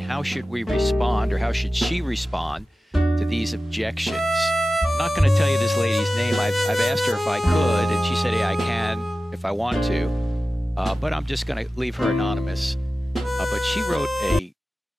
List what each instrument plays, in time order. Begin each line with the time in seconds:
Already playing: upright bass F#2, hollow-body jazz guitar F#3 C4 E4 A4
0.31 snare
0.67 upright bass B1, hollow-body jazz guitar A3 D#4, brush sweep, snare
0.73 hollow-body jazz guitar G4
1.81 brush sweep, snare, hi-hat pedal
2.57 muted upright bass stroke
2.94 upright bass E2, hollow-body jazz guitar D4 F#4, brush sweep, snare
4.07 brush sweep, snare, hi-hat pedal
4.12 harmonica E5
4.81 upright bass D#2
4.86 harmonica D5
5.19 upright bass G2, brush sweep
5.25 harmonica C#5
6.00 harmonica B4
6.32 brush sweep, snare, hi-hat pedal
7.13 harmonica G#4
7.43 upright bass F2, hollow-body jazz guitar F3 C4, brush sweep
7.52 hollow-body jazz guitar D#4 G#4
8.59 brush sweep, snare, hi-hat pedal
9.71 upright bass A#1, hollow-body jazz guitar A#3 D4 G#4, brush sweep, snare
9.76 hollow-body jazz guitar C5
10.85 brush sweep, snare, hi-hat pedal
11.99 upright bass C2, hollow-body jazz guitar C4 E4, brush sweep, snare
12.05 hollow-body jazz guitar D5
13.15 brush sweep, snare, hi-hat pedal
13.23 harmonica B4
13.91 snare
13.98 harmonica C5
14.29 upright bass G1, hollow-body jazz guitar E4, brush sweep, snare
14.34 hollow-body jazz guitar D5